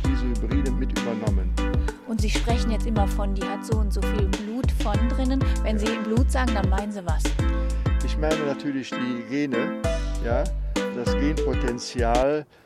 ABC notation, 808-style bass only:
X:1
M:4/4
L:1/16
Q:1/4=98
K:G
V:1 name="808-style bass" clef=bass
G,,,3 G,,,3 z2 A,,,3 G,,, z2 F,,,2 | G,,,3 G,,,3 z2 A,,,3 G,,, z2 G,,,2 | A,,,3 A,,,3 z2 B,,,3 A,,, z2 G,,,2 | A,,,3 A,,,3 z8 z2 |
G,,,3 G,,,3 z2 A,,,3 G,,, z2 F,,,2 |]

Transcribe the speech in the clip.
diese Hybride mit übernommen. Und Sie sprechen jetzt immer von, die hat so und so viel Blut von drinnen. Wenn ja. Sie Blut sagen, dann meinen Sie was? Ich meine natürlich die Gene, ja, das Genpotenzial,